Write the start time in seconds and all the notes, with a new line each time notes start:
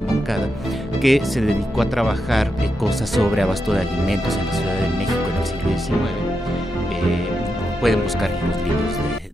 Already playing: D1 F3 A3 A4 D5
0.08 D2 D3 A3 F4 D5
0.35 C2 E3 A3 E4 E5
0.64 C2 C3 A3 E4 E5
0.91 C2 C3 A3 E4 E5
1.19 C2 A3 E4 E5
1.47 C2 A3 E4 E5
1.75 C2 C3 A3 E4 E5
2.03 C2 A3 E4 E5
2.30 C2 A3 E4 E5
2.58 C2 A3 E4 E5
2.85 C2 C3 A3 E4 E5
3.13 E1 E2 B3 G4 E5
3.41 E1 E2 E3 G3
3.69 E1 E2 E3
3.97 E1 E2 G3
4.25 E1 E2 B3
4.52 E1 E2 E3 G3
4.80 E1 E2 E3
5.08 E1 E2 B3
5.36 E1 E2 G3
5.63 E1 E2 E3
5.91 F1 F2 G#3 C4 F4 C5 F5
6.19 F1 F2 F3
6.46 F1 F2 C3 F3
6.74 F1 F2 F3
7.02 F1 F2 G#3
7.30 F1 F2 F3
7.58 F1 F2 C3
7.86 F1 F2 G#3
8.14 F1 F2 F3
8.41 F1 F2 C3 F3
8.69 D1 D2 A3 D4 D5
8.97 D2 D3 F3